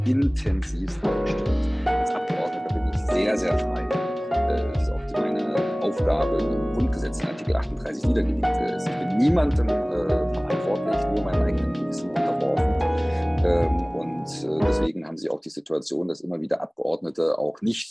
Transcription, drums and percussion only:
0.06 closed hi-hat soft
0.22 kick medium
0.22 closed hi-hat medium
0.46 kick medium
0.46 closed hi-hat soft
0.63 finger snap medium
0.63 closed hi-hat medium
0.88 snare medium
1.05 snare medium
1.05 closed hi-hat medium
1.28 snare medium
1.28 closed hi-hat soft
1.46 kick loud
1.46 closed hi-hat medium
1.46 crash medium
1.87 closed hi-hat medium
2.10 closed hi-hat soft
2.28 finger snap medium
2.28 snare loud
2.28 closed hi-hat medium
2.53 closed hi-hat soft
2.69 kick loud
2.69 closed hi-hat medium
2.93 kick medium
2.93 closed hi-hat soft
3.11 closed hi-hat medium
3.51 kick medium
3.51 closed hi-hat medium
3.76 closed hi-hat soft
3.91 finger snap medium
3.91 snare loud
3.91 closed hi-hat medium
4.16 closed hi-hat soft
4.34 closed hi-hat medium
4.58 closed hi-hat soft
4.74 kick loud
4.74 closed hi-hat medium
5.16 closed hi-hat medium
5.39 closed hi-hat medium
5.57 finger snap medium
5.57 snare loud
5.57 closed hi-hat medium
5.81 closed hi-hat soft
5.98 kick medium
5.98 closed hi-hat medium
6.22 closed hi-hat soft
6.39 closed hi-hat medium
6.80 kick medium
6.80 closed hi-hat medium
7.05 closed hi-hat soft
7.20 finger snap medium
7.20 snare loud
7.20 closed hi-hat medium
7.45 kick medium
7.45 closed hi-hat soft
7.63 closed hi-hat medium
7.86 closed hi-hat soft
8.03 kick loud
8.03 closed hi-hat medium
8.45 closed hi-hat medium
8.68 closed hi-hat medium
8.86 finger snap medium
8.86 snare loud
8.86 closed hi-hat medium
9.10 closed hi-hat soft
9.27 kick loud
9.27 closed hi-hat medium
9.51 kick medium
9.51 closed hi-hat soft
9.69 closed hi-hat medium
10.09 kick medium
10.09 closed hi-hat medium
10.34 closed hi-hat soft
10.50 finger snap medium
10.50 snare loud
10.50 closed hi-hat medium
10.75 closed hi-hat soft
10.93 closed hi-hat medium
11.16 closed hi-hat soft
11.33 kick loud
11.33 closed hi-hat medium
11.57 closed hi-hat soft
11.75 closed hi-hat medium
11.98 closed hi-hat soft
12.16 finger snap medium
12.16 snare loud
12.16 closed hi-hat medium
12.40 closed hi-hat soft
12.57 kick loud
12.57 closed hi-hat medium
12.80 closed hi-hat soft
12.98 closed hi-hat medium
13.22 closed hi-hat soft
13.38 kick medium
13.38 closed hi-hat medium
13.62 kick medium
13.62 closed hi-hat soft
14.62 kick loud
14.62 closed hi-hat medium

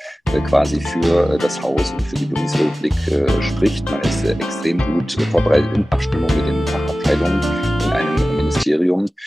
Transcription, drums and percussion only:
0.27 kick medium
0.27 closed hi-hat medium
0.48 closed hi-hat soft
0.65 closed hi-hat soft
0.86 closed hi-hat soft
1.03 snare medium
1.03 closed hi-hat medium
1.40 closed hi-hat medium
1.62 closed hi-hat soft
1.78 kick medium
1.78 closed hi-hat medium
1.99 kick medium
1.99 closed hi-hat soft
2.16 closed hi-hat medium
2.36 closed hi-hat soft
2.53 snare medium
2.53 closed hi-hat medium
2.74 closed hi-hat soft
2.91 kick medium
2.91 open hi-hat medium
3.12 closed hi-hat soft
3.28 kick medium
3.28 closed hi-hat medium
3.49 closed hi-hat soft
3.66 closed hi-hat medium
3.87 closed hi-hat soft
4.04 snare medium
4.04 closed hi-hat medium
4.25 closed hi-hat soft
4.41 closed hi-hat soft
4.62 closed hi-hat soft
4.79 kick medium
4.79 high tom soft
5.00 high tom soft
5.18 snare medium
5.38 kick medium
5.54 mid tom medium
5.75 mid tom medium
5.92 floor tom medium
6.12 floor tom medium
6.29 kick loud
6.29 closed hi-hat medium
6.67 closed hi-hat medium
6.88 closed hi-hat soft
7.04 snare loud
7.04 closed hi-hat medium
7.25 closed hi-hat soft
7.42 closed hi-hat medium
7.63 closed hi-hat soft
7.80 closed hi-hat medium
8.17 kick medium
8.17 closed hi-hat medium
8.55 snare medium
8.55 closed hi-hat medium

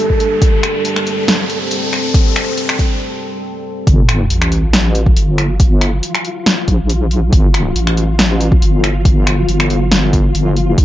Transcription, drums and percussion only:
0.10 kick medium
0.20 closed hi-hat medium
0.42 kick loud
0.42 closed hi-hat medium
0.63 finger snap medium
0.63 closed hi-hat soft
0.85 closed hi-hat medium
0.96 finger snap medium
1.07 closed hi-hat medium
1.28 snare loud
1.28 closed hi-hat medium
1.50 closed hi-hat soft
1.71 closed hi-hat medium
1.93 finger snap soft
1.93 closed hi-hat medium
2.14 kick loud
2.14 closed hi-hat medium
2.36 finger snap medium
2.36 closed hi-hat soft
2.58 closed hi-hat medium
2.69 finger snap medium
2.79 kick medium
2.79 closed hi-hat soft
3.87 kick loud
3.87 closed hi-hat medium
4.09 finger snap medium
4.09 closed hi-hat medium
4.30 closed hi-hat medium
4.42 finger snap medium
4.52 closed hi-hat medium
4.73 snare loud
4.73 closed hi-hat medium
4.95 closed hi-hat medium
5.06 kick loud
5.17 closed hi-hat medium
5.38 finger snap medium
5.38 closed hi-hat medium
5.60 kick loud
5.60 closed hi-hat medium
5.81 finger snap medium
5.81 closed hi-hat medium
6.03 closed hi-hat medium
6.15 finger snap medium
6.25 closed hi-hat medium
6.46 snare loud
6.46 closed hi-hat medium
6.68 kick medium
6.68 closed hi-hat medium
6.89 closed hi-hat medium
7.11 closed hi-hat medium
7.33 kick loud
7.33 closed hi-hat medium
7.54 finger snap medium
7.54 closed hi-hat medium
7.76 closed hi-hat medium
7.87 finger snap medium
7.97 closed hi-hat medium
8.19 snare loud
8.19 closed hi-hat medium
8.41 closed hi-hat medium
8.52 kick loud
8.62 closed hi-hat medium
8.84 finger snap medium
8.84 closed hi-hat medium
9.05 kick loud
9.05 closed hi-hat medium
9.27 finger snap medium
9.27 closed hi-hat medium
9.49 closed hi-hat medium
9.60 finger snap medium
9.70 closed hi-hat medium
9.92 snare loud
9.92 closed hi-hat medium
10.13 kick medium
10.13 closed hi-hat medium
10.35 closed hi-hat medium
10.57 closed hi-hat soft
10.78 kick loud
10.78 closed hi-hat medium

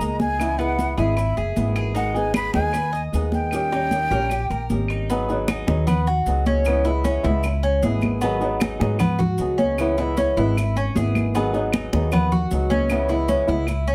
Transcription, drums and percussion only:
0.01 high conga soft
0.01 maracas medium
0.20 high conga medium
0.20 maracas soft
0.39 high conga soft
0.39 claves medium
0.39 maracas medium
0.59 high conga soft
0.59 maracas soft
0.79 high conga medium
0.79 maracas medium
0.98 high conga soft
0.98 maracas soft
1.17 high conga soft
1.17 claves medium
1.17 maracas medium
1.37 high conga soft
1.37 maracas soft
1.56 high conga medium
1.56 maracas medium
1.76 claves medium
1.76 maracas soft
1.96 high conga soft
1.96 maracas medium
2.15 high conga soft
2.15 maracas soft
2.34 high conga medium
2.34 claves medium
2.34 maracas medium
2.54 high conga medium
2.54 maracas soft
2.73 high conga soft
2.73 claves medium
2.73 maracas medium
2.93 high conga soft
2.93 maracas soft
3.13 high conga soft
3.13 maracas medium
3.32 high conga medium
3.32 maracas soft
3.51 high conga soft
3.51 claves medium
3.51 maracas medium
3.71 high conga soft
3.71 maracas soft
3.91 high conga medium
3.91 maracas medium
4.11 high conga soft
4.11 maracas soft
4.30 high conga soft
4.30 claves medium
4.30 maracas medium
4.50 high conga soft
4.50 maracas soft
4.70 high conga medium
4.70 maracas medium
4.88 claves medium
4.88 maracas soft
5.10 high conga soft
5.10 maracas medium
5.29 high conga soft
5.29 maracas soft
5.48 high conga loud
5.48 claves medium
5.48 maracas medium
5.68 high conga loud
5.68 maracas soft
5.87 high conga soft
5.87 low conga medium
5.87 claves medium
5.87 maracas medium
6.07 high conga soft
6.07 maracas soft
6.26 high conga soft
6.26 maracas medium
6.46 high conga medium
6.46 maracas soft
6.65 high conga soft
6.65 claves medium
6.65 maracas medium
6.84 high conga soft
6.84 maracas soft
7.04 high conga medium
7.04 maracas medium
7.24 high conga soft
7.24 maracas soft
7.43 high conga soft
7.43 claves medium
7.43 maracas medium
7.63 high conga soft
7.63 maracas soft
7.83 high conga medium
7.83 maracas medium
8.01 high conga medium
8.01 claves medium
8.01 maracas soft
8.21 high conga soft
8.21 maracas medium
8.41 high conga soft
8.41 maracas soft
8.60 high conga loud
8.60 claves medium
8.60 maracas medium
8.81 high conga loud
8.81 maracas soft
8.99 high conga soft
8.99 low conga loud
8.99 claves medium
8.99 maracas medium
9.19 high conga soft
9.19 low conga medium
9.19 maracas soft
9.38 high conga soft
9.38 maracas medium
9.59 high conga medium
9.59 maracas soft
9.78 high conga soft
9.78 claves medium
9.78 maracas medium
9.97 high conga soft
9.97 maracas soft
10.17 high conga medium
10.17 maracas medium
10.37 high conga soft
10.37 maracas soft
10.56 high conga soft
10.56 claves medium
10.56 maracas medium
10.76 high conga soft
10.76 maracas soft
10.96 high conga medium
10.96 maracas medium
11.15 high conga medium
11.15 claves medium
11.15 maracas soft
11.35 high conga soft
11.35 maracas medium
11.54 high conga soft
11.54 maracas soft
11.73 high conga medium
11.73 claves medium
11.73 maracas medium
11.93 high conga medium
11.93 maracas soft
12.12 high conga soft
12.12 low conga medium
12.12 claves medium
12.12 maracas medium
12.31 high conga soft
12.31 low conga medium
12.31 maracas soft
12.51 high conga soft
12.51 maracas medium
12.70 high conga medium
12.70 maracas soft
12.90 high conga soft
12.90 claves medium
12.90 maracas medium
13.09 high conga soft
13.09 maracas soft
13.28 high conga medium
13.28 maracas medium
13.48 high conga soft
13.48 maracas soft
13.67 high conga soft
13.67 claves medium
13.67 maracas medium
13.87 high conga soft
13.87 maracas soft

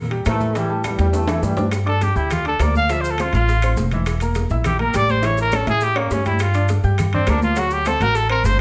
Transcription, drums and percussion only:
0.11 high conga soft
0.11 high timbale medium
0.26 high bongo medium
0.26 low bongo medium
0.26 high conga medium
0.26 high timbale loud
0.26 low timbale medium
0.26 claves medium
0.26 maracas medium
0.40 high conga medium
0.40 maracas soft
0.55 high bongo medium
0.55 high timbale medium
0.55 maracas medium
0.70 high bongo soft
0.70 high conga soft
0.84 high bongo medium
0.84 high conga medium
0.84 high timbale medium
0.84 claves medium
0.84 maracas medium
0.98 high bongo soft
0.98 high conga loud
0.98 high timbale medium
0.98 maracas soft
1.13 high bongo medium
1.13 high conga soft
1.13 high timbale medium
1.13 maracas medium
1.28 high bongo medium
1.28 high conga soft
1.28 high timbale loud
1.28 claves medium
1.28 maracas medium
1.43 low bongo loud
1.43 high conga medium
1.43 maracas medium
1.57 low bongo medium
1.57 high conga medium
1.57 low timbale loud
1.57 maracas soft
1.71 high bongo medium
1.71 high conga soft
1.71 high timbale loud
1.71 claves medium
1.71 maracas medium
1.87 high conga soft
1.87 high timbale medium
2.01 high bongo medium
2.01 high conga medium
2.01 high timbale medium
2.01 maracas medium
2.16 high conga soft
2.16 maracas soft
2.31 high bongo medium
2.31 high conga soft
2.31 low conga medium
2.31 high timbale medium
2.31 claves medium
2.31 maracas medium
2.45 high conga soft
2.45 high timbale medium
2.60 high bongo medium
2.60 low bongo medium
2.60 high conga medium
2.60 high timbale medium
2.60 low timbale medium
2.60 claves medium
2.60 maracas medium
2.75 high conga medium
2.75 maracas soft
2.89 high bongo medium
2.89 high timbale medium
2.89 maracas medium
3.04 high bongo soft
3.04 high conga soft
3.04 maracas medium
3.18 high bongo medium
3.18 high conga medium
3.18 high timbale medium
3.18 claves medium
3.18 maracas medium
3.33 high bongo soft
3.33 high conga loud
3.33 high timbale medium
3.33 maracas soft
3.49 high bongo medium
3.49 high conga soft
3.49 maracas medium
3.62 high bongo soft
3.62 high conga soft
3.62 high timbale loud
3.62 claves medium
3.62 maracas medium
3.77 high bongo medium
3.77 low bongo medium
3.77 high conga medium
3.77 maracas medium
3.91 high conga medium
3.91 high timbale medium
3.91 maracas soft
4.06 high bongo medium
4.06 high timbale medium
4.06 claves medium
4.06 maracas medium
4.20 high conga soft
4.20 high timbale medium
4.20 maracas medium
4.35 high bongo medium
4.35 high conga medium
4.35 high timbale medium
4.35 maracas medium
4.50 high conga soft
4.50 maracas soft
4.64 high bongo medium
4.64 high conga soft
4.64 low conga medium
4.64 high timbale medium
4.64 claves medium
4.64 maracas medium
4.79 high conga soft
4.79 high timbale medium
4.94 high bongo medium
4.94 low bongo medium
4.94 high conga medium
4.94 high timbale medium
4.94 claves medium
4.94 maracas medium
5.09 high conga medium
5.09 maracas soft
5.23 high bongo medium
5.23 high timbale medium
5.23 maracas medium
5.38 high bongo soft
5.38 high conga soft
5.38 maracas medium
5.52 high bongo medium
5.52 high conga medium
5.52 high timbale medium
5.52 claves medium
5.52 maracas medium
5.67 high bongo soft
5.67 high conga medium
5.67 high timbale medium
5.67 maracas soft
5.81 high bongo medium
5.81 high conga soft
5.81 maracas medium
5.96 high bongo soft
5.96 high conga soft
5.96 high timbale loud
5.96 claves medium
6.11 high bongo medium
6.11 low bongo medium
6.11 high conga medium
6.11 low timbale medium
6.11 maracas medium
6.25 high conga medium
6.25 high timbale medium
6.25 maracas soft
6.39 high bongo medium
6.39 high conga soft
6.39 high timbale loud
6.39 claves medium
6.39 maracas medium
6.54 high conga soft
6.54 high timbale medium
6.54 maracas medium
6.68 high bongo medium
6.68 high conga medium
6.68 high timbale medium
6.68 maracas medium
6.84 high conga soft
6.84 maracas soft
6.98 high bongo medium
6.98 high conga soft
6.98 low conga medium
6.98 high timbale medium
6.98 claves medium
6.98 maracas medium
7.13 high conga soft
7.13 low conga medium
7.13 high timbale medium
7.27 high bongo medium
7.27 low bongo medium
7.27 high conga medium
7.27 high timbale loud
7.27 low timbale medium
7.27 claves medium
7.27 maracas medium
7.42 high conga medium
7.42 maracas soft
7.56 high bongo medium
7.56 high conga soft
7.56 high timbale medium
7.56 maracas medium
7.71 high bongo soft
7.71 high conga soft
7.71 maracas medium
7.85 high bongo medium
7.85 high conga medium
7.85 high timbale medium
7.85 claves medium
7.85 maracas medium
8.00 high bongo soft
8.00 high conga medium
8.00 high timbale medium
8.00 maracas soft
8.15 high bongo medium
8.15 high conga soft
8.15 maracas medium
8.30 high bongo soft
8.30 high conga soft
8.30 high timbale loud
8.30 claves medium
8.45 high bongo medium
8.45 low bongo medium
8.45 high conga medium
8.45 maracas medium

